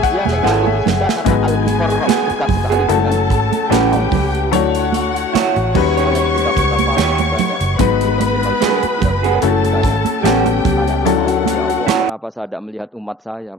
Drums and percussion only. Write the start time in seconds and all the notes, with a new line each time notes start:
0.03 kick, closed hi-hat
0.25 snare, high conga
0.45 snare, muted conga
0.67 muted conga, high conga
0.86 snare, high conga, low conga
1.09 snare
1.26 kick, closed hi-hat, muted conga, low conga
1.48 closed hi-hat, muted conga
1.67 closed hi-hat, high conga
1.90 closed hi-hat
2.09 snare, closed hi-hat, muted conga, high conga
2.30 closed hi-hat
2.49 kick, open hi-hat, high conga, low conga
2.72 closed hi-hat
2.89 closed hi-hat
3.12 closed hi-hat, muted conga
3.30 kick, closed hi-hat
3.52 closed hi-hat, high conga
3.72 snare, closed hi-hat, muted conga
3.93 closed hi-hat, high conga
4.12 kick, open hi-hat, high conga, low conga
4.35 closed hi-hat
4.53 closed hi-hat, muted conga, low conga
4.75 closed hi-hat
4.92 closed hi-hat, high conga
5.16 closed hi-hat
5.35 snare, closed hi-hat, high conga
5.56 closed hi-hat, muted conga
5.75 kick, crash, high conga, low conga
5.97 closed hi-hat
6.15 closed hi-hat
6.38 closed hi-hat, muted conga
6.57 kick, closed hi-hat
6.78 closed hi-hat, high conga
6.98 snare, closed hi-hat, muted conga
7.18 closed hi-hat, high conga
7.39 closed hi-hat, high conga, low conga
7.61 closed hi-hat
7.79 kick, closed hi-hat, muted conga, low conga
8.01 closed hi-hat, muted conga
8.20 closed hi-hat, high conga
8.43 closed hi-hat
8.62 snare, closed hi-hat, muted conga, high conga
8.83 closed hi-hat
9.02 kick, closed hi-hat, high conga, low conga
9.24 closed hi-hat
9.42 closed hi-hat, muted conga
9.65 closed hi-hat, muted conga
9.83 kick, closed hi-hat
10.05 closed hi-hat, high conga
10.25 snare, closed hi-hat
10.46 closed hi-hat, high conga
10.65 kick, closed hi-hat, high conga, low conga
10.88 closed hi-hat
11.06 closed hi-hat, low conga
11.27 closed hi-hat, muted conga
11.46 closed hi-hat, high conga
11.70 closed hi-hat
11.88 snare, closed hi-hat, muted conga, high conga